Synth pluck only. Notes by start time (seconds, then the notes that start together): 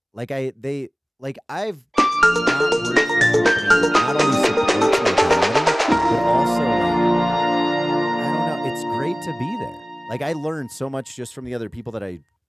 1.98 A#4
2.23 A4
2.36 A#4
2.60 A4
2.72 A#4
2.97 A4
3.09 A#4
3.34 A4
3.46 A#4
3.70 A4
3.83 A#4
4.08 A4
4.19 A#4
4.44 A4
4.57 A#4
4.82 A4
4.93 A#4
5.18 A4
5.31 A#4
5.55 A4
5.67 A#4
5.92 A#4